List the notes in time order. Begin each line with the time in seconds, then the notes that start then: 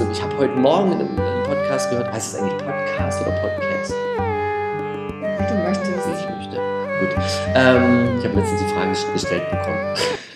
Already playing: G2 D3 G3 G#4
0.24 D3
0.57 tabla na
0.79 G3
0.87 tabla na
1.17 B4, tabla na, tabla ge
1.36 G3
1.46 C#5, tabla te
1.62 D5
1.78 tabla na
1.94 G2
2.08 tabla na
2.38 B4, tabla tin
2.49 D3
2.60 D5
2.68 C#5, tabla na
2.98 D5 D#5, tabla na, tabla ge
3.05 G3
3.27 D#5, tabla ge
3.57 C#5 D5, tabla te
3.62 G3
3.74 tabla te
3.89 B4, tabla ke
4.05 tabla te
4.18 G2 G#4, tabla tin, tabla ge
4.72 D3
4.79 tabla te
4.94 tabla te
5.09 tabla ke
5.22 D#5, tabla te
5.27 G3
5.38 D5, tabla na, tabla ge
5.53 D#5
5.67 D5
5.81 G3 C#5
5.96 B4, tabla na
6.12 D5
6.28 tabla na
6.39 G2
6.55 B4, tabla tin
6.85 C#5 D5
6.94 D3
7.16 D5, tabla na, tabla ge
7.46 G3 D#5, tabla ge
7.75 C#5, tabla na, tabla ge
8.03 G3 B4, tabla ge
8.35 G#4, tabla tin, tabla ge
8.58 G2
8.94 tabla te
9.08 tabla te
9.13 D3
9.23 C#5, tabla ke
9.38 D#5, tabla te
9.52 D5, tabla na, tabla ge
9.67 G3 C#5
9.83 D5
9.98 B4
10.11 tabla te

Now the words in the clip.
Und ich habe heute Morgen im, im Podcast gehört, heißt es eigentlich Podcast oder Podcast? Wie du möchtest. Wie ich möchte. Gut. Ähm, ich habe letztens die Frage gestellt bekommen.